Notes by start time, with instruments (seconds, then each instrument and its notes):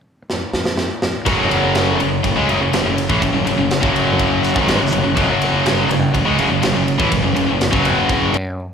0.30 snare
0.53 snare
0.65 snare
0.77 snare
1.02 snare
1.25 fingered electric bass F#1, distorted electric guitar F#2 C#3 F#3, pipe organ C#3 A3 F#4 C#5, kick, ride
1.51 ride
1.75 snare, ride
1.99 fingered electric bass F#1, distorted electric guitar F#2 C#3, ride
2.23 fingered electric bass F#1, distorted electric guitar F#2 C#3, kick, ride
2.36 fingered electric bass C#2, distorted electric guitar C#3 G#3
2.48 fingered electric bass F#1, distorted electric guitar F#2 C#3, ride
2.60 fingered electric bass F#1, distorted electric guitar F#2 C#3
2.72 fingered electric bass F#1, distorted electric guitar F#2 C#3, snare, ride
2.84 fingered electric bass F#1, distorted electric guitar F#2 C#3
2.98 ride
3.09 fingered electric bass A1, distorted electric guitar A2 E3, kick
3.21 fingered electric bass F#1, distorted electric guitar F#2 C#3, kick, ride
3.33 fingered electric bass F#1, distorted electric guitar F#2 C#3
3.46 fingered electric bass F#1, distorted electric guitar F#2 C#3, ride
3.58 fingered electric bass F#1, distorted electric guitar F#2 C#3
3.71 snare, ride
3.81 fingered electric bass F#1, distorted electric guitar F#2 C#3 F#3, kick
3.96 ride
4.20 kick, ride
4.44 ride
4.54 fingered electric bass G#1, distorted electric guitar G#2 D#3 G#3, kick
4.68 snare, ride
4.80 fingered electric bass F#1, distorted electric guitar F#2 C#3
4.91 fingered electric bass F#1, distorted electric guitar F#2 C#3, ride
5.04 fingered electric bass F#1, distorted electric guitar F#2 C#3
5.16 fingered electric bass F#1, distorted electric guitar F#2 C#3 F#3, kick, ride
5.42 ride
5.66 snare, ride
5.89 fingered electric bass F#1, distorted electric guitar F#2 C#3, ride
6.14 fingered electric bass F#1, distorted electric guitar F#2 C#3, kick, ride
6.25 fingered electric bass C#2, distorted electric guitar C#3 G#3
6.37 fingered electric bass F#1, distorted electric guitar F#2 C#3, ride
6.49 fingered electric bass F#1, distorted electric guitar F#2 C#3
6.62 fingered electric bass F#1, distorted electric guitar F#2 C#3, snare, ride
6.74 fingered electric bass F#1, distorted electric guitar F#2 C#3
6.88 ride
6.98 fingered electric bass A1, distorted electric guitar A2 E3, kick
7.11 fingered electric bass F#1, distorted electric guitar F#2 C#3, pipe organ B4, kick, ride
7.22 fingered electric bass F#1, distorted electric guitar F#2 C#3
7.35 fingered electric bass F#1, distorted electric guitar F#2 C#3, ride
7.47 fingered electric bass F#1, distorted electric guitar F#2 C#3
7.61 snare, ride
7.71 fingered electric bass F#1, distorted electric guitar F#2 C#3 F#3, kick
7.85 ride
8.09 kick, ride
8.34 ride